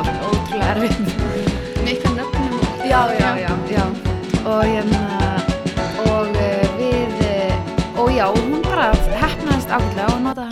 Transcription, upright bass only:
X:1
M:4/4
L:1/8
Q:"Swing" 1/4=209
K:A
V:1 name="Upright bass" clef=bass
A,,, z E,, z F,, z F,, D,, | E,,, z B,,, z C,, z E,, z | D,, z A,, z B,, z B,, G,,, | A,,, z E,, z F,, z A,, z |
A,,, z E,, z F,, z F,, E,, | A,,, z E,, z F,, z A,, z | A,,, z E,, z F,, z F,, E,, | D,, z A,, z B,, z D, z |
A,,, z E,, z F,, z F,, E,, |]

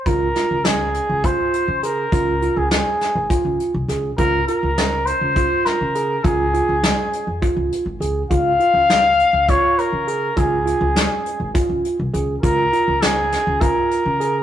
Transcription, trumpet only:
X:1
M:7/8
L:1/16
Q:1/4=102
K:Db
V:1 name="Trumpet"
B4 A4 c4 B2- | B3 A A4 z6 | B2 B4 c4 B4 | A8 z6 |
f8 d2 B4 | A8 z6 | B4 A4 B6 |]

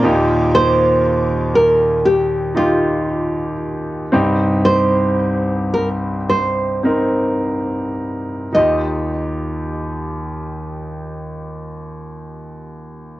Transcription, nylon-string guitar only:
X:1
M:4/4
L:1/8
Q:1/4=54
K:Cm
V:1 name="Nylon-string guitar"
z c2 B G F2 z | z c2 B c3 z | e8 |]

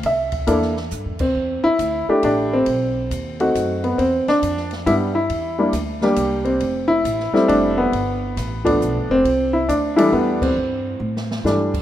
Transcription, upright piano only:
X:1
M:3/4
L:1/8
Q:"Swing" 1/4=137
K:Cmix
V:1 name="Upright piano"
e4- e C- | [K:C] C E2 z D C- | C3 z2 B, | C D2 z E E- |
E3 z2 C- | C E2 z D B,- | B,3 z2 C- | C E D E B, C- |
C4 z2 |]
V:2 name="Upright piano"
z2 [B,DEA] z3 | [K:C] z3 [A,DEG]3 | z3 [A,C^D^F]3 | z4 [G,B,D] z |
z [G,_B,DE] z [G,B,DG]3 | z3 [G,A,CE]3 | z3 [F,A,B,D]3 | z3 [E,G,A,D]3 |
z4 [E,G,A,D] z |]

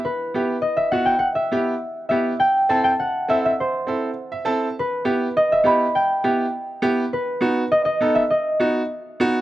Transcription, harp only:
X:1
M:4/4
L:1/8
Q:1/4=203
K:Em
V:1 name="Harp"
B4 ^d e f g | f e3 z2 e2 | g2 a g f2 e e | c3 z4 z |
B4 ^d e b2 | g2 z6 | B4 ^d d2 e | ^d6 z2 |]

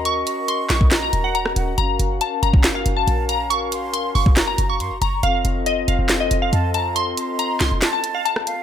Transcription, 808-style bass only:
X:1
M:4/4
L:1/16
Q:1/4=139
K:Gblyd
V:1 name="808-style bass" clef=bass
E,,2 z4 B,,,4 E,,,4 E,,,2 | G,,,2 G,,,2 z2 G,,,4 G,,,2 B,,,4- | B,,,6 G,,,4 G,,,2 G,, G,,, G,,,2 | F,,,2 F,,,4 F,,, F,,,3 F,,,2 F,,4- |
F,,2 z4 C,, F,,, z8 |]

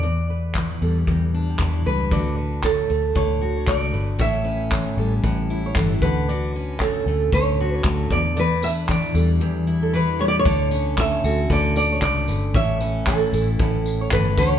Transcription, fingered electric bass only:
X:1
M:4/4
L:1/8
Q:"Swing 16ths" 1/4=115
K:D
V:1 name="Fingered electric bass" clef=bass
E,,3 E,, E,,2 E,, C,, | D,,3 D,, D,,2 C,, G,,, | A,,,3 A,,, A,,,2 G,,, D,,- | D,,3 D,, D,,2 D,, E,,- |
E,,3 E,, z4 | D,,3 D,, D,,2 C,, G,,, | A,,,3 A,,, A,,,2 G,,, D,, |]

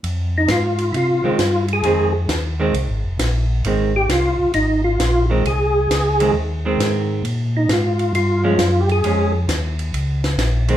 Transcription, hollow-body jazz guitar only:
X:1
M:4/4
L:1/8
Q:"Swing" 1/4=133
K:Fm
V:1 name="Hollow-body jazz guitar" clef=bass
z4 z [E,A,C] z2 | [E,A,C] z2 [E,A,C] z4 | [E,A,C] z6 [E,A,C] | z3 [E,A,C] z [E,A,C]3 |
z4 z [F,A,D] z2 | [F,A,D] z6 [E,A,C] |]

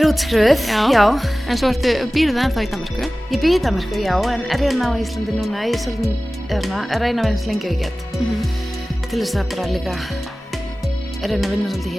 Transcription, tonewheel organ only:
X:1
M:4/4
L:1/16
Q:"Swing 16ths" 1/4=100
K:C#m
V:1 name="Tonewheel organ"
[B,CE]3 [B,CE] z2 [B,CE] z [B,CE]3 [B,CE]3 [B,CE]2 | [A,EF]3 [A,EF] z2 [A,EF] z [A,EF]3 [A,EF]3 [A,EF]2 | [B,CE]3 [B,CE] z2 [B,CE] z [B,CE]3 [B,CE] z [B,CE] z2 | [B,EF]3 [B,EF] z2 [B,EF] z [B,EF]3 [B,EF]3 [B,EF]2 |
[B,CE]3 [B,CE] z2 [B,CE] z [B,CE]3 [B,CE]3 [B,CE]2 |]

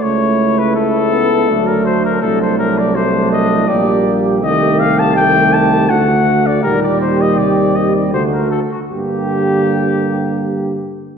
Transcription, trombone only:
X:1
M:3/4
L:1/8
Q:1/4=81
K:Gm
V:1 name="Trombone" clef=bass
A,3 z ^F,2 | ^F,2 F,2 G,2 | E,2 E,2 D,2 | B,,2 C,2 D, z |
D,4- D, z |]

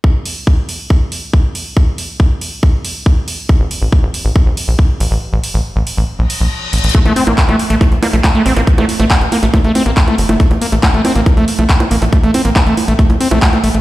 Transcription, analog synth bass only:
X:1
M:4/4
L:1/16
Q:1/4=139
K:Aphr
V:1 name="Analog synth bass" clef=bass
z16 | z16 | z A,,, z A,,, z A,,, z A,,, z B,,, z B,,, z2 A,,, A,,, | z A,,, z A,,, z A,,, z A,,, z B,,, z B,,, z2 A,,, A,,, |
z A,,, z A,,, z A,,, z A,,, z B,,, z B,,, z2 A,,, A,,, | z A,,, z A,,, z A,,, z A,,, z A,,, z A,,, z2 G,,, G,,, | z A,,, z A,,, z A,,, z A,,, z B,,, z B,,, z2 A,,, A,,, | z A,,, z A,,, z A,,, z A,,, z B,,, z B,,, z2 A,,, A,,, |]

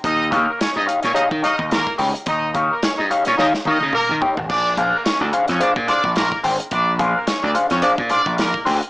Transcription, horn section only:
X:1
M:4/4
L:1/16
Q:"Swing 16ths" 1/4=108
K:Bbmix
V:1 name="Horn section"
[Ee]2 z [B,B] [_D_d] [Ee] z [Dd] [Ee] z [Ee]2 [B,B]2 z2 | [Ee]2 z [B,B] [_D_d] [Ee] z [Dd] [Ee] z [Ee]2 [B,B]2 z2 | [Dd]2 z [B,B] [_D_d] [=D=d] z [_D_d] [=D=d] z [Dd]2 [B,B]2 z2 | [Dd]2 z [B,B] [_D_d] [=D=d] z [_D_d] [=D=d] z [Dd]2 [B,B]2 z2 |]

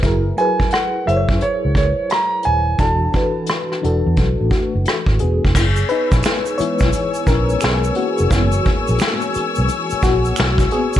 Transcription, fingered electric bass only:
X:1
M:4/4
L:1/16
Q:"Swing 16ths" 1/4=87
K:F#mix
V:1 name="Fingered electric bass" clef=bass
F,,,2 z4 F,,, F,, z C,,2 z3 D,,,2 | E,,,2 z4 E,,, E,, B,,, =A,,, z F,,, z G,,, E,,, ^E,,, | F,,,2 z A,,, z3 B,,, z2 A,,,2 B,,,2 z ^E,,, | F,,,2 z A,,, z3 B,,, z2 A,,,2 B,,,2 z2 |]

